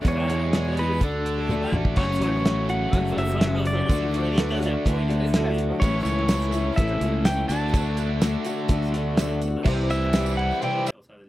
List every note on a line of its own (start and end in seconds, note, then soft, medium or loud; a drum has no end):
0.05 1.01 E2 loud
0.05 0.29 E2 medium
0.05 0.29 B2 medium
0.05 0.30 E3 medium
0.05 0.29 G#3 medium
0.05 0.29 B3 medium
0.05 0.28 G#4 medium
0.05 0.79 C#5 medium
0.05 kick loud
0.05 closed hi-hat medium
0.29 0.53 E3 soft
0.29 0.54 G#3 soft
0.29 0.53 B3 soft
0.29 0.53 G#4 medium
0.29 closed hi-hat medium
0.53 0.77 E2 medium
0.53 0.77 B2 medium
0.53 0.77 E3 medium
0.53 0.78 G#3 medium
0.53 0.77 B3 medium
0.53 0.76 G#4 medium
0.53 snare loud
0.53 closed hi-hat medium
0.77 1.02 E3 soft
0.77 1.02 G#3 soft
0.77 1.01 B3 soft
0.77 1.01 G#4 soft
0.77 1.03 B4 medium
0.77 closed hi-hat medium
1.01 1.65 D2 medium
1.01 1.49 D3 medium
1.01 1.50 A3 medium
1.01 1.50 D4 medium
1.01 1.70 A4 medium
1.01 kick medium
1.01 closed hi-hat medium
1.05 1.51 F#4 medium
1.25 1.97 D4 medium
1.25 closed hi-hat medium
1.49 1.73 D3 medium
1.49 1.74 A3 medium
1.49 1.73 D4 medium
1.49 1.71 F#4 medium
1.49 high tom medium
1.72 1.94 A1 medium
1.72 1.97 D3 medium
1.72 1.96 A3 soft
1.72 1.97 D4 soft
1.72 1.97 F#4 medium
1.72 mid tom medium
1.85 kick medium
1.96 2.18 F#1 medium
1.96 2.44 F#2 medium
1.96 2.45 C#3 medium
1.96 2.45 F#3 medium
1.96 2.47 A3 medium
1.96 2.46 C#4 medium
1.96 2.48 F#4 medium
1.96 2.22 C#5 medium
1.96 kick loud
1.96 crash loud
2.21 2.85 A1 medium
2.21 2.72 C#5 medium
2.21 closed hi-hat medium
2.45 2.69 F#3 medium
2.45 2.70 A3 medium
2.45 2.69 C#4 medium
2.45 2.68 F#4 medium
2.45 snare loud
2.45 closed hi-hat medium
2.69 2.93 F#3 soft
2.69 2.94 A3 soft
2.69 2.94 C#4 soft
2.69 2.93 F#4 soft
2.69 3.14 F#5 loud
2.69 closed hi-hat medium
2.93 3.14 F#1 medium
2.93 3.18 F#3 medium
2.93 3.18 A3 medium
2.93 3.18 C#4 medium
2.93 3.17 F#4 medium
2.93 kick medium
2.93 closed hi-hat medium
3.17 3.82 F#1 medium
3.17 3.42 F#3 soft
3.17 3.43 A3 soft
3.17 3.42 C#4 soft
3.17 3.42 F#4 medium
3.17 3.67 E5 medium
3.17 closed hi-hat medium
3.41 3.89 F#3 medium
3.41 3.90 A3 medium
3.41 snare loud
3.41 closed hi-hat medium
3.46 3.91 C#4 medium
3.46 3.91 F#4 medium
3.65 4.58 D5 medium
3.65 closed hi-hat medium
3.89 4.75 D2 loud
3.89 4.36 D3 medium
3.89 4.38 A3 medium
3.89 4.38 D4 medium
3.89 4.38 F#4 medium
3.89 kick loud
3.89 closed hi-hat medium
4.14 closed hi-hat medium
4.37 4.61 D3 medium
4.37 4.62 A3 medium
4.37 4.62 D4 medium
4.37 4.61 F#4 medium
4.37 4.50 B4 medium
4.37 snare loud
4.37 closed hi-hat medium
4.51 4.59 C#5 medium
4.60 4.86 D4 soft
4.60 4.86 F#4 medium
4.60 4.63 C#5 medium
4.60 closed hi-hat medium
4.65 4.85 A3 soft
4.65 5.33 D5 medium
4.85 5.71 D2 medium
4.85 5.09 D3 medium
4.85 5.09 A3 medium
4.85 5.08 D4 medium
4.85 5.07 F#4 medium
4.85 kick medium
4.85 closed hi-hat medium
5.08 5.34 A3 soft
5.08 5.33 D4 medium
5.08 5.33 F#4 medium
5.08 closed hi-hat medium
5.34 5.82 D3 medium
5.34 5.84 A3 medium
5.34 5.83 D4 medium
5.34 5.68 E4 medium
5.34 5.83 F#4 medium
5.34 5.70 A4 medium
5.34 snare loud
5.34 closed hi-hat loud
5.51 5.72 A3 medium
5.51 5.73 B3 medium
5.56 5.75 C4 medium
5.56 5.76 D4 medium
5.56 closed hi-hat medium
5.62 5.77 E4 medium
5.62 5.79 F4 medium
5.68 5.81 G4 medium
5.68 5.81 A4 medium
5.73 5.83 B4 medium
5.73 5.85 C5 medium
5.80 6.03 A1 loud
5.80 6.30 A2 medium
5.80 6.29 E3 medium
5.80 7.48 A3 medium
5.80 7.48 C#4 medium
5.80 7.48 E4 medium
5.80 7.48 A4 medium
5.80 6.02 C#5 medium
5.80 kick loud
5.80 closed hi-hat medium
5.80 tambourine medium
5.84 6.31 A3 medium
5.84 6.31 C#4 medium
5.84 6.32 E4 medium
6.03 6.70 C#2 medium
6.03 6.72 C#5 medium
6.03 closed hi-hat medium
6.03 tambourine medium
6.28 6.54 E3 medium
6.28 6.54 A3 medium
6.28 6.54 C#4 medium
6.28 snare loud
6.28 closed hi-hat medium
6.28 tambourine loud
6.33 6.53 E4 medium
6.52 6.78 C#4 soft
6.52 6.78 E4 medium
6.52 closed hi-hat medium
6.52 tambourine medium
6.57 6.79 A3 soft
6.76 6.99 A1 medium
6.76 7.02 E3 medium
6.76 7.03 A3 medium
6.76 7.26 E5 medium
6.76 kick medium
6.76 closed hi-hat medium
6.81 7.03 C#4 medium
6.81 7.02 E4 medium
7.01 7.44 C#2 medium
7.01 7.27 A3 soft
7.01 7.27 C#4 medium
7.01 7.26 E4 medium
7.01 closed hi-hat medium
7.25 7.50 E3 medium
7.25 7.51 A3 medium
7.25 7.48 G5 loud
7.25 snare loud
7.25 closed hi-hat loud
7.25 tambourine loud
7.29 7.51 C#4 medium
7.29 7.51 E4 medium
7.48 8.35 D2 loud
7.48 9.39 D3 medium
7.48 9.34 A3 medium
7.48 8.22 D4 medium
7.48 9.43 D4 medium
7.48 9.64 F#4 medium
7.48 8.22 F#4 medium
7.48 9.55 A4 medium
7.48 9.13 A5 loud
7.48 closed hi-hat medium
7.48 tambourine medium
7.52 8.20 D3 medium
7.52 8.21 A3 medium
7.74 kick loud
7.74 closed hi-hat medium
7.74 tambourine medium
7.97 closed hi-hat medium
7.97 tambourine medium
8.21 8.45 D3 medium
8.21 8.46 A3 medium
8.21 8.47 D4 medium
8.21 8.44 F#4 medium
8.21 snare loud
8.21 closed hi-hat loud
8.21 tambourine loud
8.45 8.69 D4 medium
8.45 8.70 F#4 medium
8.45 closed hi-hat medium
8.45 tambourine medium
8.49 8.68 A3 medium
8.68 9.55 D2 medium
8.68 8.93 D3 medium
8.68 8.93 A3 medium
8.68 8.94 D4 medium
8.68 8.92 F#4 medium
8.68 kick medium
8.68 closed hi-hat loud
8.68 tambourine soft
8.93 9.18 A3 soft
8.93 9.19 D4 medium
8.93 9.18 F#4 medium
8.93 closed hi-hat medium
8.93 tambourine soft
9.17 9.66 D3 medium
9.17 9.67 A3 medium
9.17 9.67 D4 medium
9.17 snare loud
9.17 closed hi-hat loud
9.17 tambourine loud
9.21 9.68 F#4 medium
9.36 9.56 A3 medium
9.36 9.58 B3 medium
9.42 9.59 C4 medium
9.42 9.61 D4 medium
9.42 closed hi-hat medium
9.42 tambourine medium
9.48 9.62 E4 medium
9.48 9.64 F4 medium
9.53 9.65 G4 medium
9.53 9.67 A4 medium
9.58 9.68 B4 medium
9.58 9.67 C5 medium
9.63 10.51 C2 loud
9.63 9.90 C3 medium
9.63 10.91 C4 medium
9.63 10.05 G4 medium
9.63 10.05 C5 medium
9.63 9.71 D5 medium
9.63 10.05 E5 loud
9.63 kick loud
9.63 crash loud
9.67 9.90 E3 medium
9.67 9.91 G3 medium
9.67 9.91 C4 loud
9.67 10.91 E4 medium
9.67 9.90 E4 medium
9.67 10.91 G4 medium
9.67 10.91 C5 medium
9.89 10.91 E3 medium
9.89 10.14 E4 medium
9.89 10.37 E5 loud
9.89 ride medium
9.89 tambourine medium
9.93 10.15 G3 soft
9.93 10.15 C4 soft
10.13 10.62 E3 medium
10.13 10.61 G3 medium
10.13 10.54 G4 medium
10.13 10.54 C5 medium
10.13 10.54 E5 medium
10.13 snare loud
10.13 ride medium
10.13 tambourine loud
10.17 10.62 C4 medium
10.17 10.64 E4 medium
10.26 tambourine medium
10.36 10.91 E4 medium
10.36 10.62 F#5 medium
10.36 ride medium
10.51 tambourine soft
10.62 10.91 C3 medium
10.62 10.91 E3 medium
10.62 10.91 G3 medium
10.62 10.91 C4 medium
10.62 10.91 E4 medium
10.62 10.91 G4 medium
10.62 10.91 C5 medium
10.62 10.91 E5 medium
10.62 10.88 G5 loud
10.62 ride medium
10.86 10.91 G3 medium
10.86 ride medium
10.86 tambourine medium